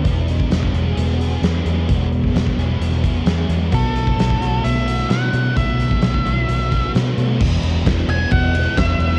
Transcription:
<<
  \new Staff \with { instrumentName = "Lead electric guitar" } { \time 4/4 \key b \mixolydian \tempo 4 = 130 r1 | r1 | a'2 e''4 fis''4 | e''2. r4 |
\key e \major r4. gis''8 fis''4 e''4 | }
  \new Staff \with { instrumentName = "Distorted electric guitar" } { \clef bass \time 4/4 \key b \mixolydian e,8 b,8 gis8 gis'8 b8 gis'8 b8 gis8 | e,8 b,8 gis8 gis'8 b8 gis'8 b8 gis8 | b,8 e8 a8 fis'8 b8 fis'8 b8 a8 | b,8 e8 a8 fis'8 b8 fis'8 b8 a8 |
\key e \major <e, b, e>4 <e, b, e>8 <b, e>4 <b, e>8 <e, b, e>4 | }
  \new Staff \with { instrumentName = "Fingered electric bass" } { \clef bass \time 4/4 \key b \mixolydian e,,4 e,,8 e,,8 e,,4 e,8 e,8 | e,,4 e,,8 e,,8 e,,4 e,8 e,8 | b,,4 b,,8 b,,8 b,,4 b,8 b,8 | b,,4 b,,8 b,,8 b,,4 b,8 b,8 |
\key e \major e,,8 e,,8 e,,8 e,,8 e,,4 e,,8 e,,8 | }
  \new DrumStaff \with { instrumentName = "Drums" } \drummode { \time 4/4 <hh bd>8 hh16 bd16 <hh sn>16 bd16 hh8 hh8 hh8 <hh sn>8 hh8 | <hh bd>8 hh16 <bd sn>16 <hh sn>16 bd16 hh8 hh8 <hh bd>8 <hh sn>8 hh8 | <hh bd>8 hh16 bd16 <hh sn>16 bd16 hh8 hh8 hh8 <hh sn>8 hh8 | <hh bd>8 hh16 bd16 <hh sn>16 bd16 hh8 hh8 <hh bd>8 <hh sn>8 hh8 |
<cymc bd>8 cymr8 <bd cymr sn>16 sn16 cymr8 <bd cymr>8 cymr8 <bd cymr sn>8 cymr8 | }
>>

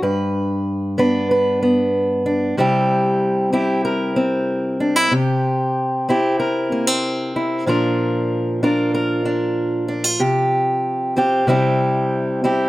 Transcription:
\new Staff \with { instrumentName = "Steel-string acoustic guitar" } { \time 4/4 \key c \mixolydian \tempo 4 = 94 << { b'4. <b d' b'>8 b'8 b4 d'8 | <g c' e' g'>4. <c' e' g'>8 bes'8 c'4 d'16 e'16 | g'4. <c' e' g'>8 bes'8 bes16 c'8. e'8 | <f d' f' bes'>4. <d' f' bes'>8 bes'8 d'4 d'16 f'16 |
g'4. <c' f' g'>8 <g c' e' g'>4. <c' e' g'>8 | } \\ { g,1 | c1 | c1 | bes,1 |
c2 c2 | } >> }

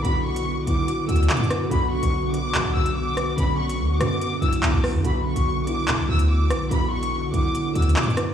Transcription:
<<
  \new Staff \with { instrumentName = "Violin section" } { \time 4/4 \key b \minor \tempo 4 = 144 b''8 cis'''4 d'''4 e'''8 d'''8 r8 | b''8 cis'''4 d'''4 e'''8 d'''4 | b''8 cis'''4 d'''4 e'''8 d'''8 r8 | b''8 cis'''4 d'''4 e'''8 d'''4 |
b''8 cis'''4 d'''4 e'''8 d'''8 r8 | }
  \new Staff \with { instrumentName = "Ambient pad" } { \time 4/4 \key b \minor << { fis'1~ | fis'1~ | fis'1 | fis'1~ |
fis'1 | } \\ { <d b>1~ | <d b>1~ | <d b>1~ | <d b>1~ |
<d b>1 | } >> }
  \new Staff \with { instrumentName = "Tine electric piano" } { \time 4/4 \key b \minor <d b fis'>4. <d b e'>4 <d b fis'>4. | <d b fis'>4. <d b fis'>2 r8 | <d b cis'>4. <d b fis'>4 <d b e'>4. | <d b fis'>4. <d b e'>2 r8 |
<d b fis'>4. <d b e'>4 <d b fis'>4. | }
  \new Staff \with { instrumentName = "808-style bass" } { \clef bass \time 4/4 \key b \minor b,,4. b,,8 r8 d,8 b,16 fis,8. | b,,8. b,,4~ b,,16 fis16 b,,16 b,,4. | b,,4 d,8 fis,4 b,,8 b,,16 b,,8 fis,16 | b,,8. b,,4~ b,,16 d16 b,,16 d,4 ais,,8 |
b,,4. b,,8 r8 d,8 b,16 fis,8. | }
  \new DrumStaff \with { instrumentName = "Drums" } \drummode { \time 4/4 hh8. hh16 r8 hh8 \tuplet 3/2 { hh16 r16 r16 hh16 hh16 hh16 <hc hh>16 hh16 hh16 <hh ss>16 r16 r16 } | hh8. hh16 r8 hh8 <hc hh>8. hh16 r8 <hh ss>8 | hh8. hh16 r8 <hh ss>8 hh8 hh16 hh16 hc8 <hho ss>8 | hh8. hh16 r8 hh8 <hc hh>8. hh16 r8 <hh ss>8 |
hh8. hh16 r8 hh8 \tuplet 3/2 { hh16 r16 r16 hh16 hh16 hh16 <hc hh>16 hh16 hh16 <hh ss>16 r16 r16 } | }
>>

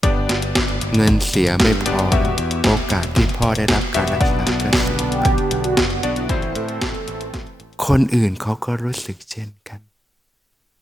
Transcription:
<<
  \new Staff \with { instrumentName = "Analog polysynth" } { \time 4/4 \key g \major \tempo 4 = 115 r1 | r1 | r4 b'8. g'4 fis'4 e'16~ | e'8 a'2. r8 | }
  \new Staff \with { instrumentName = "Electric grand piano" } { \time 4/4 \key g \major <b d' g' d''>2.~ <b d' g' d''>8 <b d' g' d''>8 | <b fis' g' e''>2.~ <b fis' g' e''>8 <b fis' g' e''>8 | <b d' d'' fis''>2.~ <b d' d'' fis''>8 <b d' fis' d''>8 | <a c' e' c''>2.~ <a c' e' c''>8 r8 | }
  \new Staff \with { instrumentName = "Analog synth pad" } { \time 4/4 \key g \major r1 | r1 | <d b d'>1 | <e a c'>1 | }
  \new Staff \with { instrumentName = "Picked electric bass" } { \clef bass \time 4/4 \key g \major g,,8 g,,8 g,,8 g,,8 g,,8 g,,8 g,8 g,,8 | e,,8 e,8 e,,8 e,,8 e,,8 e,,8 e,,8 e,,8 | b,,8 b,,8 b,,8 b,,8 b,,8 b,,8 fis,,8 b,,8 | a,,8 a,8 a,,8 a,,8 a,,8 a,,8 a,,8 a,,8 | }
  \new DrumStaff \with { instrumentName = "Drums" } \drummode { \time 4/4 <hh bd>8 <hh sn>16 hh16 <hh bd sn>16 hh16 hh16 hh16 <hh bd>16 hh16 hh16 hh16 <hh bd sn>16 hh16 hh16 hh16 | <hh bd>16 hh16 hh16 hh16 <hh bd sn>16 hh16 hh16 hh16 <hh bd sn>16 hh16 hh16 hh16 <hh bd sn>16 hh16 hh16 hh16 | <hh bd>8 <hh sn>16 hh16 <hh bd sn>16 hh16 hh16 hh16 <hh bd>16 hh16 hh16 hh16 <hh bd sn>16 hh16 hh16 hh16 | <hh bd>16 hh16 hh16 hh16 <hh bd sn>16 hh16 hh16 hh16 <hh bd sn>16 hh16 hh16 hh16 <hh bd sn>16 hh16 hh16 hh16 | }
>>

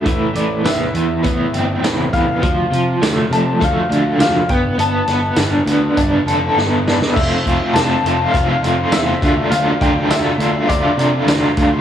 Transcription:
<<
  \new Staff \with { instrumentName = "Upright piano" } { \time 4/4 \key d \dorian \tempo 4 = 102 e''8 d''8 e''2~ e''8 f''8~ | f''4. a''8 f''4 f''8 g''8 | a''2. r4 | e''4 a''4 f''4 e''4 |
f''8 g''8 e''4 d''8 d''4 r8 | }
  \new Staff \with { instrumentName = "Overdriven electric guitar" } { \time 4/4 \key d \dorian e8 e8 b8 e8 b8 c'8 e8 b8 | f8 f8 a8 f8 a8 d'8 f8 b8 | b8 b8 d'8 b8 d'8 a'8 b8 d'8 | <a c' f'>8 <a c' f'>16 <c' f'>16 <a c' f'>8 <a c' f'>16 <c' f'>16 <a c' f'>16 <c' f'>16 <a c' f'>16 <c' f'>16 <a c' f'>8 <a d' f'>16 <d' f'>16 |
<a d' f'>8 <a d' f'>16 <d' f'>16 <a d' f'>8 <a d' f'>16 <d' f'>16 <a d' f'>16 <d' f'>16 <a d' f'>16 <d' f'>16 <a d' f'>8. <d' f'>16 | }
  \new Staff \with { instrumentName = "Picked electric bass" } { \clef bass \time 4/4 \key d \dorian a,,8 a,,8 a,,8 e,8 a,,8 g,,8 a,,4 | d,8 c8 d,8 c8 d,8 d,8 d,8 g,,8 | g,,8 g,,8 g,,8 d,8 g,,8 f,,8 g,,4 | f,,4 f,,8 f,,8 f,,8 f,,8 e,8 d,8 |
d,8 d,8 d,8 d,8 d,8 c8 d,8 d,8 | }
  \new DrumStaff \with { instrumentName = "Drums" } \drummode { \time 4/4 <hh bd>8 hh8 <hh sn tamb>8 hh8 <hh bd>8 hh8 <hh sn tamb>8 <hh bd>8 | <hh bd>8 hh8 <hh sn tamb>8 hh8 <hh bd>8 hh8 <hh sn tamb>8 <hh bd>8 | hh8 <hh sn>8 <hh sn tamb>8 hh8 <hh bd>8 hh8 sn8 sn16 sn16 | <cymc bd>8 <hh bd>8 <hh sn tamb>8 hh8 <hh bd>8 hh8 <hh sn tamb>8 <hh bd>8 |
hh8 <hh bd>8 <hh sn tamb>8 hh8 <hh bd>8 hh8 <hh sn tamb>8 <hh bd>8 | }
>>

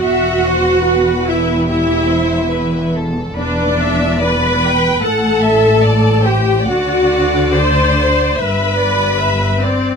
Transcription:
<<
  \new Staff \with { instrumentName = "Violin section" } { \time 4/4 \key e \minor \tempo 4 = 73 fis''4. e''8 e''4. r8 | d''4 b''4 a''4. g''8 | fis''4 c'''4 b''4. c''8 | }
  \new Staff \with { instrumentName = "Violin section" } { \time 4/4 \key e \minor e''8 c''8 b'4 g'8 c''8 b'8 a'8 | b'8 e''8 d''8 g''8 fis''8 e''8 d''8 c''8 | d''2 e''8 d''8 e''8 d''8 | }
  \new Staff \with { instrumentName = "Viola section" } { \time 4/4 \key e \minor fis'4. e'8 e'4. r8 | d'4 b'4 a'4. g'8 | fis'4 c''4 b'4. c'8 | }
  \new Staff \with { instrumentName = "Cello section" } { \clef bass \time 4/4 \key e \minor e,1 | e,2 a,2 | d2 g,2 | }
  \new Staff \with { instrumentName = "Double bass section" } { \clef bass \time 4/4 \key e \minor e,,1 | e,,2 a,,2 | d,2 g,,2 | }
>>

